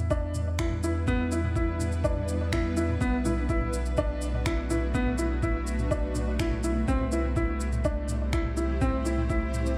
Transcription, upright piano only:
0, 0, Header, 1, 2, 480
1, 0, Start_track
1, 0, Key_signature, 1, "minor"
1, 0, Tempo, 483871
1, 1062, Time_signature, 4, 2, 24, 8
1, 9700, End_track
2, 0, Start_track
2, 0, Title_t, "Upright piano"
2, 0, Program_c, 0, 0
2, 106, Note_on_c, 0, 62, 87
2, 379, Note_off_c, 0, 62, 0
2, 589, Note_on_c, 0, 64, 78
2, 724, Note_off_c, 0, 64, 0
2, 830, Note_on_c, 0, 64, 76
2, 965, Note_off_c, 0, 64, 0
2, 1068, Note_on_c, 0, 59, 104
2, 1203, Note_off_c, 0, 59, 0
2, 1309, Note_on_c, 0, 64, 80
2, 1444, Note_off_c, 0, 64, 0
2, 1546, Note_on_c, 0, 64, 85
2, 1819, Note_off_c, 0, 64, 0
2, 2026, Note_on_c, 0, 62, 88
2, 2299, Note_off_c, 0, 62, 0
2, 2508, Note_on_c, 0, 64, 85
2, 2644, Note_off_c, 0, 64, 0
2, 2745, Note_on_c, 0, 64, 79
2, 2881, Note_off_c, 0, 64, 0
2, 2985, Note_on_c, 0, 59, 97
2, 3122, Note_off_c, 0, 59, 0
2, 3226, Note_on_c, 0, 64, 76
2, 3362, Note_off_c, 0, 64, 0
2, 3468, Note_on_c, 0, 64, 92
2, 3740, Note_off_c, 0, 64, 0
2, 3948, Note_on_c, 0, 62, 96
2, 4220, Note_off_c, 0, 62, 0
2, 4427, Note_on_c, 0, 64, 83
2, 4563, Note_off_c, 0, 64, 0
2, 4664, Note_on_c, 0, 64, 78
2, 4801, Note_off_c, 0, 64, 0
2, 4905, Note_on_c, 0, 59, 98
2, 5042, Note_off_c, 0, 59, 0
2, 5143, Note_on_c, 0, 64, 78
2, 5280, Note_off_c, 0, 64, 0
2, 5386, Note_on_c, 0, 64, 88
2, 5659, Note_off_c, 0, 64, 0
2, 5863, Note_on_c, 0, 62, 84
2, 6137, Note_off_c, 0, 62, 0
2, 6348, Note_on_c, 0, 64, 78
2, 6484, Note_off_c, 0, 64, 0
2, 6587, Note_on_c, 0, 64, 76
2, 6723, Note_off_c, 0, 64, 0
2, 6827, Note_on_c, 0, 60, 99
2, 6963, Note_off_c, 0, 60, 0
2, 7067, Note_on_c, 0, 64, 76
2, 7203, Note_off_c, 0, 64, 0
2, 7304, Note_on_c, 0, 64, 88
2, 7578, Note_off_c, 0, 64, 0
2, 7786, Note_on_c, 0, 62, 84
2, 8059, Note_off_c, 0, 62, 0
2, 8264, Note_on_c, 0, 64, 79
2, 8401, Note_off_c, 0, 64, 0
2, 8500, Note_on_c, 0, 64, 77
2, 8638, Note_off_c, 0, 64, 0
2, 8744, Note_on_c, 0, 60, 100
2, 8881, Note_off_c, 0, 60, 0
2, 8984, Note_on_c, 0, 64, 75
2, 9121, Note_off_c, 0, 64, 0
2, 9223, Note_on_c, 0, 64, 87
2, 9497, Note_off_c, 0, 64, 0
2, 9700, End_track
0, 0, End_of_file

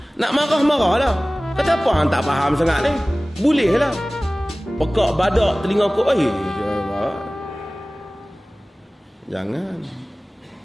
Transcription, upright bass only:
0, 0, Header, 1, 2, 480
1, 0, Start_track
1, 0, Key_signature, -3, "major"
1, 0, Tempo, 284900
1, 1306, Time_signature, 4, 2, 24, 8
1, 16393, End_track
2, 0, Start_track
2, 0, Title_t, "Upright bass"
2, 0, Program_c, 0, 32
2, 1321, Note_on_c, 0, 39, 70
2, 1763, Note_off_c, 0, 39, 0
2, 1790, Note_on_c, 0, 38, 64
2, 2239, Note_off_c, 0, 38, 0
2, 2288, Note_on_c, 0, 36, 75
2, 2730, Note_off_c, 0, 36, 0
2, 2760, Note_on_c, 0, 40, 69
2, 3207, Note_off_c, 0, 40, 0
2, 3246, Note_on_c, 0, 41, 80
2, 4160, Note_off_c, 0, 41, 0
2, 4209, Note_on_c, 0, 34, 74
2, 4805, Note_off_c, 0, 34, 0
2, 4844, Note_on_c, 0, 41, 53
2, 4995, Note_off_c, 0, 41, 0
2, 5015, Note_on_c, 0, 38, 62
2, 5162, Note_off_c, 0, 38, 0
2, 5168, Note_on_c, 0, 39, 76
2, 6084, Note_off_c, 0, 39, 0
2, 6131, Note_on_c, 0, 34, 76
2, 7046, Note_off_c, 0, 34, 0
2, 7100, Note_on_c, 0, 39, 75
2, 8009, Note_off_c, 0, 39, 0
2, 8051, Note_on_c, 0, 34, 76
2, 8963, Note_off_c, 0, 34, 0
2, 9010, Note_on_c, 0, 39, 74
2, 14101, Note_off_c, 0, 39, 0
2, 16393, End_track
0, 0, End_of_file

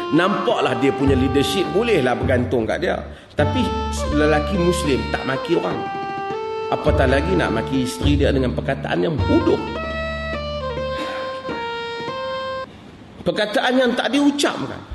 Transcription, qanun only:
0, 0, Header, 1, 2, 480
1, 0, Start_track
1, 0, Tempo, 1158301
1, 1405, Time_signature, 10, 3, 24, 8
1, 5241, End_track
2, 0, Start_track
2, 0, Title_t, "Qanun"
2, 0, Program_c, 0, 107
2, 0, Note_on_c, 0, 65, 52
2, 0, Note_on_c, 0, 69, 68
2, 148, Note_off_c, 0, 69, 0
2, 205, Note_on_c, 0, 67, 62
2, 413, Note_on_c, 0, 69, 54
2, 443, Note_off_c, 0, 67, 0
2, 445, Note_on_c, 0, 67, 62
2, 526, Note_off_c, 0, 65, 0
2, 807, Note_off_c, 0, 67, 0
2, 808, Note_on_c, 0, 67, 49
2, 898, Note_off_c, 0, 69, 0
2, 1329, Note_off_c, 0, 67, 0
2, 1404, Note_on_c, 0, 69, 75
2, 1707, Note_on_c, 0, 74, 64
2, 1883, Note_on_c, 0, 72, 67
2, 1889, Note_off_c, 0, 69, 0
2, 2006, Note_on_c, 0, 70, 66
2, 2116, Note_off_c, 0, 74, 0
2, 2321, Note_off_c, 0, 72, 0
2, 2363, Note_on_c, 0, 67, 56
2, 2399, Note_off_c, 0, 67, 0
2, 2400, Note_on_c, 0, 67, 43
2, 2426, Note_off_c, 0, 67, 0
2, 2427, Note_on_c, 0, 67, 46
2, 2461, Note_off_c, 0, 67, 0
2, 2463, Note_on_c, 0, 67, 44
2, 2477, Note_off_c, 0, 70, 0
2, 2494, Note_off_c, 0, 67, 0
2, 2496, Note_on_c, 0, 67, 50
2, 2522, Note_off_c, 0, 67, 0
2, 2524, Note_on_c, 0, 67, 44
2, 2556, Note_off_c, 0, 67, 0
2, 2557, Note_on_c, 0, 67, 51
2, 2611, Note_on_c, 0, 69, 63
2, 2844, Note_off_c, 0, 69, 0
2, 2846, Note_on_c, 0, 69, 65
2, 2879, Note_off_c, 0, 69, 0
2, 2880, Note_on_c, 0, 69, 46
2, 2909, Note_off_c, 0, 69, 0
2, 2910, Note_on_c, 0, 69, 50
2, 2938, Note_off_c, 0, 69, 0
2, 2940, Note_on_c, 0, 69, 41
2, 2976, Note_off_c, 0, 69, 0
2, 2978, Note_on_c, 0, 69, 45
2, 3011, Note_off_c, 0, 69, 0
2, 3012, Note_on_c, 0, 69, 36
2, 3041, Note_off_c, 0, 69, 0
2, 3043, Note_on_c, 0, 69, 45
2, 3073, Note_off_c, 0, 69, 0
2, 3075, Note_on_c, 0, 69, 38
2, 3078, Note_off_c, 0, 67, 0
2, 3101, Note_off_c, 0, 69, 0
2, 3103, Note_on_c, 0, 69, 46
2, 3134, Note_off_c, 0, 69, 0
2, 3135, Note_on_c, 0, 69, 44
2, 3207, Note_off_c, 0, 69, 0
2, 3209, Note_on_c, 0, 69, 51
2, 3694, Note_off_c, 0, 69, 0
2, 3813, Note_on_c, 0, 70, 69
2, 4042, Note_on_c, 0, 76, 67
2, 4075, Note_on_c, 0, 74, 54
2, 4102, Note_off_c, 0, 76, 0
2, 4104, Note_on_c, 0, 76, 64
2, 4280, Note_off_c, 0, 74, 0
2, 4281, Note_on_c, 0, 74, 72
2, 4283, Note_off_c, 0, 70, 0
2, 4463, Note_on_c, 0, 72, 68
2, 4488, Note_off_c, 0, 76, 0
2, 4690, Note_off_c, 0, 74, 0
2, 4759, Note_on_c, 0, 70, 60
2, 4901, Note_off_c, 0, 72, 0
2, 4970, Note_off_c, 0, 70, 0
2, 4972, Note_on_c, 0, 70, 53
2, 5005, Note_on_c, 0, 72, 71
2, 5241, Note_off_c, 0, 70, 0
2, 5241, Note_off_c, 0, 72, 0
2, 5241, End_track
0, 0, End_of_file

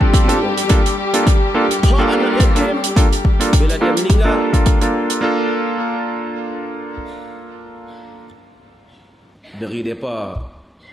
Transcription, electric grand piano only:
0, 0, Header, 1, 2, 480
1, 0, Start_track
1, 0, Tempo, 566038
1, 596, Time_signature, 4, 2, 24, 8
1, 7921, End_track
2, 0, Start_track
2, 0, Title_t, "Electric grand piano"
2, 0, Program_c, 0, 2
2, 0, Note_on_c, 0, 60, 85
2, 0, Note_on_c, 0, 62, 78
2, 0, Note_on_c, 0, 65, 77
2, 0, Note_on_c, 0, 69, 94
2, 211, Note_off_c, 0, 60, 0
2, 213, Note_off_c, 0, 62, 0
2, 215, Note_off_c, 0, 65, 0
2, 216, Note_off_c, 0, 69, 0
2, 238, Note_on_c, 0, 60, 71
2, 240, Note_on_c, 0, 62, 65
2, 243, Note_on_c, 0, 65, 65
2, 246, Note_on_c, 0, 69, 78
2, 308, Note_off_c, 0, 60, 0
2, 309, Note_off_c, 0, 62, 0
2, 311, Note_off_c, 0, 65, 0
2, 312, Note_off_c, 0, 69, 0
2, 587, Note_on_c, 0, 58, 79
2, 589, Note_on_c, 0, 62, 73
2, 592, Note_on_c, 0, 65, 70
2, 595, Note_on_c, 0, 69, 84
2, 670, Note_off_c, 0, 58, 0
2, 671, Note_off_c, 0, 62, 0
2, 673, Note_off_c, 0, 65, 0
2, 674, Note_off_c, 0, 69, 0
2, 962, Note_on_c, 0, 58, 75
2, 964, Note_on_c, 0, 62, 68
2, 967, Note_on_c, 0, 65, 69
2, 971, Note_on_c, 0, 69, 84
2, 1069, Note_off_c, 0, 58, 0
2, 1070, Note_off_c, 0, 62, 0
2, 1072, Note_off_c, 0, 65, 0
2, 1074, Note_off_c, 0, 69, 0
2, 1309, Note_on_c, 0, 58, 89
2, 1312, Note_on_c, 0, 62, 81
2, 1316, Note_on_c, 0, 65, 81
2, 1317, Note_on_c, 0, 69, 96
2, 1392, Note_off_c, 0, 58, 0
2, 1393, Note_off_c, 0, 62, 0
2, 1395, Note_off_c, 0, 65, 0
2, 1396, Note_off_c, 0, 69, 0
2, 1682, Note_on_c, 0, 58, 85
2, 1684, Note_on_c, 0, 62, 77
2, 1687, Note_on_c, 0, 65, 77
2, 1689, Note_on_c, 0, 69, 92
2, 2133, Note_off_c, 0, 58, 0
2, 2134, Note_off_c, 0, 62, 0
2, 2136, Note_off_c, 0, 65, 0
2, 2137, Note_off_c, 0, 69, 0
2, 2162, Note_on_c, 0, 58, 71
2, 2164, Note_on_c, 0, 62, 65
2, 2167, Note_on_c, 0, 65, 65
2, 2170, Note_on_c, 0, 69, 77
2, 2230, Note_off_c, 0, 58, 0
2, 2231, Note_off_c, 0, 62, 0
2, 2233, Note_off_c, 0, 65, 0
2, 2234, Note_off_c, 0, 69, 0
2, 2510, Note_on_c, 0, 58, 75
2, 2512, Note_on_c, 0, 62, 70
2, 2515, Note_on_c, 0, 65, 70
2, 2517, Note_on_c, 0, 69, 84
2, 2592, Note_off_c, 0, 58, 0
2, 2593, Note_off_c, 0, 62, 0
2, 2594, Note_off_c, 0, 65, 0
2, 2596, Note_off_c, 0, 69, 0
2, 2879, Note_on_c, 0, 58, 71
2, 2883, Note_on_c, 0, 62, 66
2, 2886, Note_on_c, 0, 65, 68
2, 2888, Note_on_c, 0, 69, 80
2, 2988, Note_off_c, 0, 58, 0
2, 2990, Note_off_c, 0, 62, 0
2, 2991, Note_off_c, 0, 65, 0
2, 2993, Note_off_c, 0, 69, 0
2, 3230, Note_on_c, 0, 58, 87
2, 3233, Note_on_c, 0, 62, 80
2, 3236, Note_on_c, 0, 65, 78
2, 3238, Note_on_c, 0, 69, 94
2, 3312, Note_off_c, 0, 58, 0
2, 3313, Note_off_c, 0, 62, 0
2, 3315, Note_off_c, 0, 65, 0
2, 3316, Note_off_c, 0, 69, 0
2, 3600, Note_on_c, 0, 58, 83
2, 3602, Note_on_c, 0, 62, 77
2, 3605, Note_on_c, 0, 65, 75
2, 3608, Note_on_c, 0, 69, 92
2, 3817, Note_off_c, 0, 58, 0
2, 3819, Note_off_c, 0, 62, 0
2, 3820, Note_off_c, 0, 65, 0
2, 3821, Note_off_c, 0, 69, 0
2, 3839, Note_on_c, 0, 58, 70
2, 3840, Note_on_c, 0, 62, 63
2, 3845, Note_on_c, 0, 65, 65
2, 3846, Note_on_c, 0, 69, 78
2, 4051, Note_off_c, 0, 58, 0
2, 4052, Note_off_c, 0, 62, 0
2, 4054, Note_off_c, 0, 65, 0
2, 4055, Note_off_c, 0, 69, 0
2, 4080, Note_on_c, 0, 58, 69
2, 4083, Note_on_c, 0, 62, 64
2, 4084, Note_on_c, 0, 65, 63
2, 4088, Note_on_c, 0, 69, 75
2, 4405, Note_off_c, 0, 58, 0
2, 4408, Note_off_c, 0, 62, 0
2, 4408, Note_off_c, 0, 65, 0
2, 4410, Note_off_c, 0, 69, 0
2, 4418, Note_on_c, 0, 58, 77
2, 4427, Note_on_c, 0, 62, 69
2, 4434, Note_on_c, 0, 65, 70
2, 4444, Note_on_c, 0, 69, 82
2, 6991, Note_off_c, 0, 58, 0
2, 6996, Note_off_c, 0, 62, 0
2, 6999, Note_off_c, 0, 65, 0
2, 7004, Note_off_c, 0, 69, 0
2, 7921, End_track
0, 0, End_of_file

